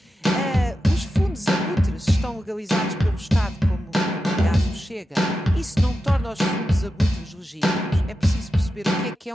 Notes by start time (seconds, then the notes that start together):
0.24 snare, open hi-hat
0.54 kick
0.85 kick, open hi-hat
1.16 kick
1.46 snare, open hi-hat
1.77 kick
2.07 kick, open hi-hat
2.69 snare, open hi-hat
3.01 kick
3.31 kick, open hi-hat
3.62 kick
3.93 snare, open hi-hat
4.25 snare
4.38 floor tom
4.54 kick, open hi-hat
5.15 snare, open hi-hat
5.46 kick
5.77 kick, open hi-hat
6.08 kick
6.39 snare, open hi-hat
6.69 kick
7.00 kick, open hi-hat
7.62 snare, open hi-hat
7.92 kick
8.23 kick, open hi-hat
8.54 kick
8.85 snare, open hi-hat